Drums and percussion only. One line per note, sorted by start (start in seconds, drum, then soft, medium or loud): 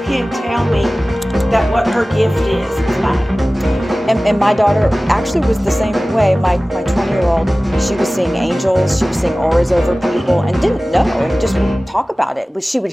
0.05 snare soft
0.05 closed hi-hat medium
0.31 closed hi-hat medium
0.56 snare soft
0.56 closed hi-hat medium
0.72 kick loud
0.83 snare loud
0.83 closed hi-hat medium
0.98 kick medium
0.98 snare soft
1.09 closed hi-hat medium
1.34 kick loud
1.34 closed hi-hat loud
1.50 snare soft
1.50 closed hi-hat medium
1.60 kick loud
1.60 closed hi-hat medium
1.85 snare loud
1.85 closed hi-hat medium
2.00 closed hi-hat medium
2.11 closed hi-hat medium
2.36 kick medium
2.36 closed hi-hat medium
2.62 open hi-hat medium
2.77 kick medium
2.77 snare soft
2.87 snare loud
2.87 closed hi-hat loud
3.12 kick loud
3.12 snare soft
3.12 closed hi-hat medium
3.38 kick loud
3.38 closed hi-hat loud
3.54 snare soft
3.54 closed hi-hat medium
3.64 kick loud
3.64 closed hi-hat medium
3.81 snare soft
3.89 snare medium
3.89 closed hi-hat medium
4.15 snare soft
4.15 closed hi-hat medium
4.41 closed hi-hat loud
4.66 snare soft
4.66 closed hi-hat medium
4.82 kick loud
4.91 snare loud
4.91 closed hi-hat loud
5.07 kick medium
5.07 snare soft
5.17 closed hi-hat medium
5.43 kick loud
5.43 closed hi-hat medium
5.58 closed hi-hat medium
5.68 kick loud
5.68 closed hi-hat medium
5.93 snare loud
5.93 closed hi-hat medium
6.08 closed hi-hat medium
6.20 closed hi-hat medium
6.45 kick medium
6.45 closed hi-hat medium
6.71 closed hi-hat medium
6.86 kick medium
6.86 snare soft
6.96 snare loud
6.96 closed hi-hat loud
7.21 kick loud
7.21 snare soft
7.21 closed hi-hat medium
7.47 kick loud
7.47 closed hi-hat loud
7.63 snare soft
7.63 closed hi-hat medium
7.73 kick medium
7.73 closed hi-hat medium
7.89 snare soft
7.98 snare loud
7.98 closed hi-hat medium
8.24 snare soft
8.24 closed hi-hat medium
8.51 closed hi-hat medium
8.75 snare soft
8.75 closed hi-hat medium
8.91 kick medium
9.00 snare loud
9.00 closed hi-hat medium
9.16 kick medium
9.16 snare soft
9.26 closed hi-hat medium
9.51 kick loud
9.51 closed hi-hat loud
9.67 snare soft
9.67 closed hi-hat medium
9.77 kick medium
9.77 closed hi-hat medium
10.02 snare loud
10.02 closed hi-hat medium
10.17 closed hi-hat medium
10.27 closed hi-hat medium
10.53 kick medium
10.53 closed hi-hat medium
10.79 open hi-hat medium
10.94 kick medium
10.94 snare soft
11.04 snare loud
11.04 closed hi-hat medium
11.30 kick loud
11.30 snare soft
11.30 closed hi-hat medium
11.55 kick loud
11.55 crash medium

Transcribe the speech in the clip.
can't tell me that what her gift is is Mhm. bad. And, and my daughter actually was the same way. My my 20 year old she was seeing angels she was seeing auras over people and didn't know and just would talk about it. But she would